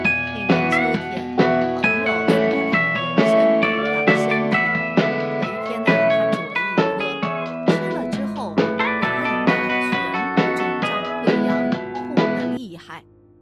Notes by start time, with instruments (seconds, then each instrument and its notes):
Already playing: pedal steel guitar B4
0.04 upright bass E1, steel-string acoustic guitar E2, clean electric guitar G#5, kick, ride
0.27 ride
0.49 steel-string acoustic guitar E3 B3 E4 F#4, upright piano F#4 B4 E5, snare, ride
0.72 clean electric guitar F#5, ride
0.94 upright bass C#2, steel-string acoustic guitar B2, kick, ride
1.17 kick, ride
1.38 upright bass B1, steel-string acoustic guitar E3 B3 E4 F#4, upright piano F#4 B4 E5, snare, ride
1.61 steel-string acoustic guitar E4 F#4, ride
1.84 upright bass A1, steel-string acoustic guitar A2, pedal steel guitar B4 E5, clean electric guitar G#5, kick, ride
2.06 pedal steel guitar C#5, clean electric guitar F#5, ride
2.27 upright bass A1, steel-string acoustic guitar E3 A3 C#4 E4, upright piano E4 A4 C#5, snare, ride
2.50 steel-string acoustic guitar C#4 E4, ride
2.72 upright bass B1, steel-string acoustic guitar E2, clean electric guitar E5, kick, ride
2.95 clean electric guitar C#5, kick, ride
3.16 upright bass C#2, steel-string acoustic guitar E3 A3 C#4 E4, upright piano E4 A4 C#5, snare, ride
3.40 ride
3.62 upright bass D2, steel-string acoustic guitar D3, pedal steel guitar C#5 E5, clean electric guitar D5, kick, ride
3.83 pedal steel guitar D5, ride
3.89 pedal steel guitar F#5
4.07 steel-string acoustic guitar D3 A3 D4 F#4, upright piano F#4 A4 D5, clean electric guitar E5, snare, ride
4.30 clean electric guitar D5, ride
4.52 upright bass E2, pedal steel guitar B4 F#5, clean electric guitar E5, kick, ride
4.75 pedal steel guitar E5, kick, ride
4.96 steel-string acoustic guitar D3 G#3 B3 E4, upright piano G#4 B4 E5, snare, ride
5.20 ride
5.42 upright bass A1, steel-string acoustic guitar A2, pedal steel guitar B4 E5, kick, closed hi-hat
5.65 pedal steel guitar C#5, closed hi-hat
5.87 upright bass B1, steel-string acoustic guitar E3 A3 C#4 E4, upright piano E4 A4 C#5, clean electric guitar B4, snare, closed hi-hat
6.10 clean electric guitar C#5, closed hi-hat
6.32 upright bass C#2, steel-string acoustic guitar G#2, kick, closed hi-hat
6.55 clean electric guitar B4, closed hi-hat
6.77 upright bass D#2, steel-string acoustic guitar F#2, upright piano E4 A4 C#5, clean electric guitar A4, snare, closed hi-hat
7.00 clean electric guitar G#4, closed hi-hat
7.23 upright bass E2, steel-string acoustic guitar E2, pedal steel guitar C#5 E5, kick, closed hi-hat
7.46 pedal steel guitar B4, closed hi-hat
7.66 upright bass F#2, steel-string acoustic guitar E3 G#3 B3 E4, upright piano E4 G#4 B4, snare, closed hi-hat
7.89 steel-string acoustic guitar B3 E4, closed hi-hat
8.13 upright bass G#2, steel-string acoustic guitar G#2, kick, closed hi-hat
8.36 closed hi-hat
8.57 upright bass A2, steel-string acoustic guitar A2, upright piano E4 G#4 B4, snare, closed hi-hat
8.79 clean electric guitar B4 D5, closed hi-hat
9.02 upright bass B2, steel-string acoustic guitar B2, clean electric guitar A4 D5, pedal steel guitar B4 E5, kick, closed hi-hat
9.23 clean electric guitar A4 D5, pedal steel guitar D#5, closed hi-hat
9.47 upright bass G2, steel-string acoustic guitar F#3 B3 D#4 F#4, upright piano D#4 F#4 B4, clean electric guitar F#4 B4, snare, closed hi-hat
9.69 clean electric guitar F#4 B4, muted upright bass stroke, closed hi-hat
9.92 upright bass F#2, steel-string acoustic guitar F#2, clean electric guitar F#4 B4, kick, closed hi-hat
10.14 clean electric guitar F#4 A4, closed hi-hat
10.36 upright bass F2, steel-string acoustic guitar B3 D#4 F#4, upright piano D#4 F#4 B4, clean electric guitar F#4 A4, snare, closed hi-hat
10.59 clean electric guitar F#4 A4, closed hi-hat
10.82 upright bass E2, steel-string acoustic guitar E2, clean electric guitar G#4, pedal steel guitar B4 D#5, kick, closed hi-hat
11.03 pedal steel guitar E5, closed hi-hat
11.26 upright bass D#2, steel-string acoustic guitar G#3 B3 E4, upright piano E4 G#4 B4, snare, closed hi-hat
11.50 kick, closed hi-hat
11.72 upright bass C#2, steel-string acoustic guitar B2, kick, closed hi-hat
11.94 upright piano G#5, closed hi-hat
12.17 upright bass B1, steel-string acoustic guitar E3 G#3 B3 E4, upright piano E4 G#4 B4 E5, snare, closed hi-hat
12.39 steel-string acoustic guitar B3 E4, closed hi-hat